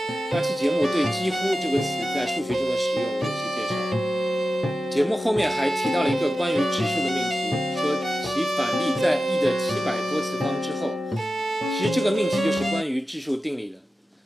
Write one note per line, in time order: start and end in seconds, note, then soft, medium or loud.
0.00 0.27 D2 medium
0.00 0.33 A4 loud
0.09 1.78 C4 medium
0.31 0.99 D3 medium
0.31 0.55 C5 medium
0.58 0.85 C5 medium
0.81 3.70 F#3 medium
0.81 1.07 D5 medium
1.04 1.71 A2 medium
1.04 1.29 F5 medium
1.31 1.54 F#5 loud
1.53 2.04 F5 medium
1.77 2.44 D3 medium
1.77 2.53 C4 medium
2.02 2.25 F#5 loud
2.27 2.37 F5 medium
2.50 3.16 D2 medium
2.50 3.18 C5 loud
2.96 4.63 C4 medium
3.22 3.88 D3 medium
3.22 3.93 D5 medium
3.70 6.55 F#3 medium
3.92 4.59 A2 medium
3.92 5.12 C5 medium
4.63 5.31 D3 medium
4.63 5.39 C4 medium
5.36 6.03 D2 medium
5.36 6.14 A4 loud
5.84 7.51 C4 medium
6.08 6.76 D3 medium
6.13 6.35 C5 medium
6.36 6.60 C5 medium
6.56 9.43 F#3 medium
6.56 6.81 D5 medium
6.78 7.46 A2 medium
6.78 7.10 F5 loud
7.08 7.32 F#5 loud
7.31 7.76 F5 medium
7.52 8.19 D3 medium
7.52 8.22 C4 medium
7.77 7.99 D5 medium
8.04 8.25 F#5 medium
8.24 8.92 D2 medium
8.24 8.94 D5 loud
8.73 10.40 C4 medium
8.95 9.63 D3 medium
9.00 9.71 C5 medium
9.45 11.13 F#3 medium
9.69 10.36 A2 medium
9.69 10.89 D5 medium
10.40 11.08 D3 medium
10.40 11.10 C4 medium
11.12 11.79 A2 medium
11.17 11.88 A4 medium
11.61 12.83 C#4 medium
11.85 12.52 E3 medium
11.85 12.10 C5 medium
12.12 12.40 C5 medium
12.33 12.83 G3 medium
12.38 12.60 C#5 loud
12.57 12.83 E2 medium
12.62 12.82 F5 medium